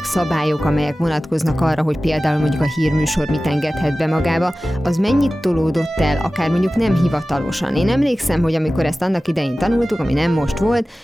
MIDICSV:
0, 0, Header, 1, 5, 480
1, 0, Start_track
1, 0, Key_signature, 0, "major"
1, 0, Tempo, 450450
1, 1578, Time_signature, 4, 2, 24, 8
1, 11505, End_track
2, 0, Start_track
2, 0, Title_t, "Bandoneon"
2, 0, Program_c, 0, 23
2, 0, Note_on_c, 0, 74, 107
2, 634, Note_on_c, 0, 71, 75
2, 644, Note_off_c, 0, 74, 0
2, 1073, Note_off_c, 0, 71, 0
2, 2319, Note_on_c, 0, 79, 90
2, 2761, Note_off_c, 0, 79, 0
2, 2788, Note_on_c, 0, 83, 107
2, 3236, Note_off_c, 0, 83, 0
2, 3273, Note_on_c, 0, 81, 93
2, 3715, Note_off_c, 0, 81, 0
2, 3742, Note_on_c, 0, 79, 103
2, 4298, Note_off_c, 0, 79, 0
2, 4341, Note_on_c, 0, 77, 72
2, 5013, Note_off_c, 0, 77, 0
2, 6132, Note_on_c, 0, 76, 103
2, 6681, Note_off_c, 0, 76, 0
2, 6743, Note_on_c, 0, 74, 101
2, 7098, Note_off_c, 0, 74, 0
2, 7103, Note_on_c, 0, 76, 84
2, 7205, Note_off_c, 0, 76, 0
2, 7351, Note_on_c, 0, 74, 90
2, 7779, Note_off_c, 0, 74, 0
2, 7824, Note_on_c, 0, 72, 66
2, 8258, Note_off_c, 0, 72, 0
2, 9757, Note_on_c, 0, 72, 61
2, 9804, Note_off_c, 0, 72, 0
2, 9875, Note_on_c, 0, 74, 77
2, 9923, Note_off_c, 0, 74, 0
2, 9992, Note_on_c, 0, 75, 70
2, 10316, Note_off_c, 0, 75, 0
2, 10343, Note_on_c, 0, 79, 75
2, 10394, Note_off_c, 0, 79, 0
2, 10452, Note_on_c, 0, 77, 82
2, 10673, Note_off_c, 0, 77, 0
2, 10697, Note_on_c, 0, 75, 79
2, 10749, Note_off_c, 0, 75, 0
2, 10813, Note_on_c, 0, 72, 71
2, 10866, Note_off_c, 0, 72, 0
2, 10937, Note_on_c, 0, 70, 73
2, 11505, Note_off_c, 0, 70, 0
2, 11505, End_track
3, 0, Start_track
3, 0, Title_t, "Hollow-body jazz guitar"
3, 0, Program_c, 1, 26
3, 4940, Note_on_c, 1, 69, 74
3, 5160, Note_off_c, 1, 69, 0
3, 5165, Note_on_c, 1, 71, 88
3, 5408, Note_off_c, 1, 71, 0
3, 5412, Note_on_c, 1, 72, 99
3, 5652, Note_off_c, 1, 72, 0
3, 5657, Note_on_c, 1, 74, 105
3, 5985, Note_off_c, 1, 74, 0
3, 11505, End_track
4, 0, Start_track
4, 0, Title_t, "Grand piano"
4, 0, Program_c, 2, 0
4, 137, Note_on_c, 2, 50, 51
4, 138, Note_on_c, 2, 38, 47
4, 139, Note_on_c, 2, 55, 41
4, 141, Note_on_c, 2, 59, 42
4, 145, Note_on_c, 2, 67, 51
4, 336, Note_off_c, 2, 38, 0
4, 336, Note_off_c, 2, 55, 0
4, 337, Note_off_c, 2, 59, 0
4, 338, Note_off_c, 2, 50, 0
4, 339, Note_off_c, 2, 67, 0
4, 621, Note_on_c, 2, 50, 65
4, 623, Note_on_c, 2, 43, 72
4, 623, Note_on_c, 2, 55, 60
4, 626, Note_on_c, 2, 31, 74
4, 628, Note_on_c, 2, 59, 59
4, 632, Note_on_c, 2, 67, 69
4, 819, Note_off_c, 2, 50, 0
4, 820, Note_off_c, 2, 43, 0
4, 820, Note_off_c, 2, 55, 0
4, 822, Note_off_c, 2, 31, 0
4, 823, Note_off_c, 2, 59, 0
4, 825, Note_off_c, 2, 67, 0
4, 1098, Note_on_c, 2, 50, 46
4, 1100, Note_on_c, 2, 38, 50
4, 1101, Note_on_c, 2, 55, 39
4, 1103, Note_on_c, 2, 59, 40
4, 1105, Note_on_c, 2, 67, 43
4, 1300, Note_off_c, 2, 38, 0
4, 1300, Note_off_c, 2, 50, 0
4, 1301, Note_off_c, 2, 55, 0
4, 1302, Note_off_c, 2, 59, 0
4, 1303, Note_off_c, 2, 67, 0
4, 1569, Note_on_c, 2, 48, 75
4, 1571, Note_on_c, 2, 52, 66
4, 1572, Note_on_c, 2, 59, 65
4, 1572, Note_on_c, 2, 60, 62
4, 1573, Note_on_c, 2, 36, 77
4, 1576, Note_on_c, 2, 67, 77
4, 1777, Note_off_c, 2, 48, 0
4, 1778, Note_off_c, 2, 52, 0
4, 1779, Note_off_c, 2, 36, 0
4, 1779, Note_off_c, 2, 59, 0
4, 1779, Note_off_c, 2, 60, 0
4, 1781, Note_off_c, 2, 67, 0
4, 2062, Note_on_c, 2, 52, 44
4, 2065, Note_on_c, 2, 43, 51
4, 2067, Note_on_c, 2, 59, 38
4, 2069, Note_on_c, 2, 31, 52
4, 2069, Note_on_c, 2, 67, 49
4, 2070, Note_on_c, 2, 60, 43
4, 2265, Note_off_c, 2, 52, 0
4, 2267, Note_off_c, 2, 43, 0
4, 2268, Note_off_c, 2, 59, 0
4, 2269, Note_off_c, 2, 31, 0
4, 2269, Note_off_c, 2, 60, 0
4, 2269, Note_off_c, 2, 67, 0
4, 2547, Note_on_c, 2, 52, 72
4, 2549, Note_on_c, 2, 59, 55
4, 2553, Note_on_c, 2, 36, 76
4, 2553, Note_on_c, 2, 67, 76
4, 2554, Note_on_c, 2, 48, 74
4, 2557, Note_on_c, 2, 60, 65
4, 2749, Note_off_c, 2, 52, 0
4, 2751, Note_off_c, 2, 59, 0
4, 2752, Note_off_c, 2, 36, 0
4, 2752, Note_off_c, 2, 67, 0
4, 2753, Note_off_c, 2, 48, 0
4, 2754, Note_off_c, 2, 60, 0
4, 3030, Note_on_c, 2, 31, 52
4, 3030, Note_on_c, 2, 60, 41
4, 3031, Note_on_c, 2, 52, 46
4, 3032, Note_on_c, 2, 59, 42
4, 3034, Note_on_c, 2, 43, 49
4, 3037, Note_on_c, 2, 67, 54
4, 3231, Note_off_c, 2, 31, 0
4, 3231, Note_off_c, 2, 52, 0
4, 3231, Note_off_c, 2, 60, 0
4, 3232, Note_off_c, 2, 59, 0
4, 3233, Note_off_c, 2, 43, 0
4, 3235, Note_off_c, 2, 67, 0
4, 3498, Note_on_c, 2, 53, 83
4, 3506, Note_on_c, 2, 41, 86
4, 3506, Note_on_c, 2, 55, 68
4, 3506, Note_on_c, 2, 60, 60
4, 3508, Note_on_c, 2, 67, 82
4, 3707, Note_off_c, 2, 41, 0
4, 3707, Note_off_c, 2, 55, 0
4, 3707, Note_off_c, 2, 60, 0
4, 3708, Note_off_c, 2, 53, 0
4, 3708, Note_off_c, 2, 67, 0
4, 3970, Note_on_c, 2, 53, 44
4, 3972, Note_on_c, 2, 36, 53
4, 3974, Note_on_c, 2, 55, 40
4, 3975, Note_on_c, 2, 48, 59
4, 3976, Note_on_c, 2, 60, 39
4, 3980, Note_on_c, 2, 67, 53
4, 4178, Note_off_c, 2, 53, 0
4, 4179, Note_off_c, 2, 36, 0
4, 4180, Note_off_c, 2, 48, 0
4, 4180, Note_off_c, 2, 55, 0
4, 4180, Note_off_c, 2, 60, 0
4, 4183, Note_off_c, 2, 67, 0
4, 4450, Note_on_c, 2, 53, 85
4, 4452, Note_on_c, 2, 60, 63
4, 4453, Note_on_c, 2, 41, 80
4, 4454, Note_on_c, 2, 55, 67
4, 4455, Note_on_c, 2, 67, 77
4, 4657, Note_off_c, 2, 53, 0
4, 4657, Note_off_c, 2, 60, 0
4, 4658, Note_off_c, 2, 41, 0
4, 4658, Note_off_c, 2, 55, 0
4, 4659, Note_off_c, 2, 67, 0
4, 4925, Note_on_c, 2, 53, 45
4, 4929, Note_on_c, 2, 55, 43
4, 4929, Note_on_c, 2, 60, 42
4, 4931, Note_on_c, 2, 36, 55
4, 4933, Note_on_c, 2, 48, 54
4, 4937, Note_on_c, 2, 67, 49
4, 5131, Note_off_c, 2, 53, 0
4, 5133, Note_off_c, 2, 55, 0
4, 5133, Note_off_c, 2, 60, 0
4, 5134, Note_off_c, 2, 36, 0
4, 5135, Note_off_c, 2, 48, 0
4, 5137, Note_off_c, 2, 67, 0
4, 5405, Note_on_c, 2, 31, 83
4, 5405, Note_on_c, 2, 43, 85
4, 5409, Note_on_c, 2, 60, 68
4, 5410, Note_on_c, 2, 50, 74
4, 5410, Note_on_c, 2, 67, 80
4, 5413, Note_on_c, 2, 55, 64
4, 5608, Note_off_c, 2, 31, 0
4, 5608, Note_off_c, 2, 43, 0
4, 5610, Note_off_c, 2, 50, 0
4, 5610, Note_off_c, 2, 60, 0
4, 5610, Note_off_c, 2, 67, 0
4, 5611, Note_off_c, 2, 55, 0
4, 5885, Note_on_c, 2, 50, 57
4, 5890, Note_on_c, 2, 38, 53
4, 5893, Note_on_c, 2, 55, 45
4, 5894, Note_on_c, 2, 60, 42
4, 5897, Note_on_c, 2, 67, 51
4, 6089, Note_off_c, 2, 38, 0
4, 6090, Note_off_c, 2, 55, 0
4, 6091, Note_off_c, 2, 60, 0
4, 6092, Note_off_c, 2, 50, 0
4, 6092, Note_off_c, 2, 67, 0
4, 6364, Note_on_c, 2, 50, 71
4, 6365, Note_on_c, 2, 43, 91
4, 6365, Note_on_c, 2, 55, 70
4, 6367, Note_on_c, 2, 31, 86
4, 6368, Note_on_c, 2, 59, 73
4, 6372, Note_on_c, 2, 67, 83
4, 6563, Note_off_c, 2, 50, 0
4, 6563, Note_off_c, 2, 55, 0
4, 6564, Note_off_c, 2, 43, 0
4, 6565, Note_off_c, 2, 31, 0
4, 6565, Note_off_c, 2, 59, 0
4, 6567, Note_off_c, 2, 67, 0
4, 6838, Note_on_c, 2, 50, 58
4, 6838, Note_on_c, 2, 55, 47
4, 6840, Note_on_c, 2, 59, 45
4, 6843, Note_on_c, 2, 67, 51
4, 6845, Note_on_c, 2, 38, 58
4, 7038, Note_off_c, 2, 55, 0
4, 7039, Note_off_c, 2, 59, 0
4, 7040, Note_off_c, 2, 67, 0
4, 7041, Note_off_c, 2, 38, 0
4, 7041, Note_off_c, 2, 50, 0
4, 7153, Note_on_c, 2, 33, 47
4, 7199, Note_on_c, 2, 34, 55
4, 7203, Note_off_c, 2, 33, 0
4, 7256, Note_off_c, 2, 34, 0
4, 7271, Note_on_c, 2, 35, 61
4, 7315, Note_on_c, 2, 50, 72
4, 7319, Note_on_c, 2, 36, 85
4, 7321, Note_on_c, 2, 55, 65
4, 7322, Note_off_c, 2, 35, 0
4, 7322, Note_on_c, 2, 48, 84
4, 7324, Note_on_c, 2, 60, 67
4, 7326, Note_on_c, 2, 64, 80
4, 7515, Note_off_c, 2, 50, 0
4, 7517, Note_off_c, 2, 36, 0
4, 7519, Note_off_c, 2, 48, 0
4, 7519, Note_off_c, 2, 55, 0
4, 7520, Note_off_c, 2, 60, 0
4, 7521, Note_off_c, 2, 64, 0
4, 7786, Note_on_c, 2, 55, 44
4, 7787, Note_on_c, 2, 31, 53
4, 7790, Note_on_c, 2, 50, 45
4, 7791, Note_on_c, 2, 64, 49
4, 7792, Note_on_c, 2, 43, 50
4, 7793, Note_on_c, 2, 60, 39
4, 7991, Note_off_c, 2, 31, 0
4, 7991, Note_off_c, 2, 55, 0
4, 7993, Note_off_c, 2, 50, 0
4, 7994, Note_off_c, 2, 43, 0
4, 7994, Note_off_c, 2, 64, 0
4, 7995, Note_off_c, 2, 60, 0
4, 8268, Note_on_c, 2, 36, 76
4, 8270, Note_on_c, 2, 55, 64
4, 8271, Note_on_c, 2, 50, 66
4, 8272, Note_on_c, 2, 64, 77
4, 8273, Note_on_c, 2, 48, 79
4, 8275, Note_on_c, 2, 60, 66
4, 8475, Note_off_c, 2, 36, 0
4, 8476, Note_off_c, 2, 55, 0
4, 8477, Note_off_c, 2, 50, 0
4, 8477, Note_off_c, 2, 64, 0
4, 8478, Note_off_c, 2, 48, 0
4, 8479, Note_off_c, 2, 60, 0
4, 8746, Note_on_c, 2, 50, 47
4, 8746, Note_on_c, 2, 55, 40
4, 8747, Note_on_c, 2, 43, 54
4, 8748, Note_on_c, 2, 60, 42
4, 8752, Note_on_c, 2, 64, 47
4, 8753, Note_on_c, 2, 31, 51
4, 8958, Note_off_c, 2, 50, 0
4, 8958, Note_off_c, 2, 55, 0
4, 8959, Note_off_c, 2, 43, 0
4, 8959, Note_off_c, 2, 60, 0
4, 8961, Note_off_c, 2, 31, 0
4, 8961, Note_off_c, 2, 64, 0
4, 9242, Note_on_c, 2, 51, 62
4, 9243, Note_on_c, 2, 36, 73
4, 9244, Note_on_c, 2, 48, 74
4, 9245, Note_on_c, 2, 55, 54
4, 9246, Note_on_c, 2, 60, 58
4, 9246, Note_on_c, 2, 67, 68
4, 9446, Note_off_c, 2, 51, 0
4, 9447, Note_off_c, 2, 36, 0
4, 9447, Note_off_c, 2, 48, 0
4, 9448, Note_off_c, 2, 55, 0
4, 9448, Note_off_c, 2, 60, 0
4, 9448, Note_off_c, 2, 67, 0
4, 10200, Note_on_c, 2, 51, 63
4, 10202, Note_on_c, 2, 43, 69
4, 10204, Note_on_c, 2, 31, 64
4, 10207, Note_on_c, 2, 55, 57
4, 10208, Note_on_c, 2, 67, 67
4, 10209, Note_on_c, 2, 60, 49
4, 10406, Note_off_c, 2, 51, 0
4, 10407, Note_off_c, 2, 31, 0
4, 10407, Note_off_c, 2, 43, 0
4, 10409, Note_off_c, 2, 55, 0
4, 10410, Note_off_c, 2, 60, 0
4, 10410, Note_off_c, 2, 67, 0
4, 10685, Note_on_c, 2, 48, 49
4, 10687, Note_on_c, 2, 36, 45
4, 10888, Note_off_c, 2, 48, 0
4, 10889, Note_off_c, 2, 36, 0
4, 10995, Note_on_c, 2, 40, 41
4, 11051, Note_off_c, 2, 40, 0
4, 11056, Note_on_c, 2, 41, 45
4, 11111, Note_off_c, 2, 41, 0
4, 11120, Note_on_c, 2, 42, 56
4, 11167, Note_on_c, 2, 58, 57
4, 11170, Note_on_c, 2, 50, 60
4, 11171, Note_on_c, 2, 43, 72
4, 11171, Note_on_c, 2, 55, 63
4, 11173, Note_off_c, 2, 42, 0
4, 11175, Note_on_c, 2, 31, 76
4, 11179, Note_on_c, 2, 67, 70
4, 11368, Note_off_c, 2, 58, 0
4, 11369, Note_off_c, 2, 43, 0
4, 11369, Note_off_c, 2, 50, 0
4, 11369, Note_off_c, 2, 55, 0
4, 11372, Note_off_c, 2, 31, 0
4, 11373, Note_off_c, 2, 67, 0
4, 11505, End_track
5, 0, Start_track
5, 0, Title_t, "Upright bass"
5, 0, Program_c, 3, 32
5, 137, Note_on_c, 3, 38, 60
5, 335, Note_off_c, 3, 38, 0
5, 627, Note_on_c, 3, 31, 77
5, 822, Note_off_c, 3, 31, 0
5, 1115, Note_on_c, 3, 38, 55
5, 1308, Note_off_c, 3, 38, 0
5, 1588, Note_on_c, 3, 36, 92
5, 1787, Note_off_c, 3, 36, 0
5, 2064, Note_on_c, 3, 31, 64
5, 2266, Note_off_c, 3, 31, 0
5, 2553, Note_on_c, 3, 36, 82
5, 2753, Note_off_c, 3, 36, 0
5, 3028, Note_on_c, 3, 31, 61
5, 3230, Note_off_c, 3, 31, 0
5, 3505, Note_on_c, 3, 41, 97
5, 3707, Note_off_c, 3, 41, 0
5, 3980, Note_on_c, 3, 36, 62
5, 4183, Note_off_c, 3, 36, 0
5, 4466, Note_on_c, 3, 41, 96
5, 4664, Note_off_c, 3, 41, 0
5, 4944, Note_on_c, 3, 36, 65
5, 5140, Note_off_c, 3, 36, 0
5, 5413, Note_on_c, 3, 31, 95
5, 5612, Note_off_c, 3, 31, 0
5, 5894, Note_on_c, 3, 38, 67
5, 6091, Note_off_c, 3, 38, 0
5, 6365, Note_on_c, 3, 31, 98
5, 6564, Note_off_c, 3, 31, 0
5, 6840, Note_on_c, 3, 38, 66
5, 7039, Note_off_c, 3, 38, 0
5, 7141, Note_on_c, 3, 33, 48
5, 7191, Note_off_c, 3, 33, 0
5, 7198, Note_on_c, 3, 34, 62
5, 7256, Note_off_c, 3, 34, 0
5, 7262, Note_on_c, 3, 35, 67
5, 7312, Note_off_c, 3, 35, 0
5, 7318, Note_on_c, 3, 36, 98
5, 7517, Note_off_c, 3, 36, 0
5, 7798, Note_on_c, 3, 31, 59
5, 7997, Note_off_c, 3, 31, 0
5, 8275, Note_on_c, 3, 36, 93
5, 8479, Note_off_c, 3, 36, 0
5, 8765, Note_on_c, 3, 31, 54
5, 8967, Note_off_c, 3, 31, 0
5, 9240, Note_on_c, 3, 36, 82
5, 9445, Note_off_c, 3, 36, 0
5, 10206, Note_on_c, 3, 31, 75
5, 10409, Note_off_c, 3, 31, 0
5, 10689, Note_on_c, 3, 36, 52
5, 10890, Note_off_c, 3, 36, 0
5, 10993, Note_on_c, 3, 28, 39
5, 11046, Note_off_c, 3, 28, 0
5, 11053, Note_on_c, 3, 29, 50
5, 11097, Note_off_c, 3, 29, 0
5, 11103, Note_on_c, 3, 30, 57
5, 11165, Note_off_c, 3, 30, 0
5, 11171, Note_on_c, 3, 31, 79
5, 11369, Note_off_c, 3, 31, 0
5, 11505, End_track
0, 0, End_of_file